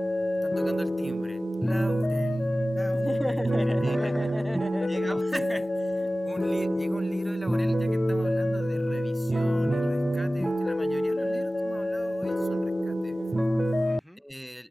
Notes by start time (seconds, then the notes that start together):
Already playing: F#3 E4 A4 C#5 G#5
0.52 F#3 E4
0.56 G#4 B4
1.62 B2 A3
1.66 D#4 C#5
1.72 E4
1.88 B4
2.03 D#5
2.39 C#5
2.75 C#5
3.44 B2 A3 B4
3.49 E4 C#5
3.81 C#3 B3
3.85 F4 C#5
3.94 D5
4.54 F#3 E4
4.58 A4 G#5
4.81 B4
4.96 A4
5.32 C#5
5.69 C#5
6.37 F#3 E4
6.41 G#4 B4
7.47 B2 A3
7.51 E4 C#5
7.73 B4
7.88 A4
8.24 C#5
8.60 B4
9.30 B2 A3
9.34 E4 B4 E5
9.66 C#3 B3
9.70 F4 D5
10.40 F#3 E4
10.44 A4 G#5
10.66 B4
10.80 A4
11.17 C#5
11.54 C#5
12.22 F#3 E4
12.27 G#4 B4
13.32 B2 A3
13.36 E4 C#5
13.59 B4
13.73 D#5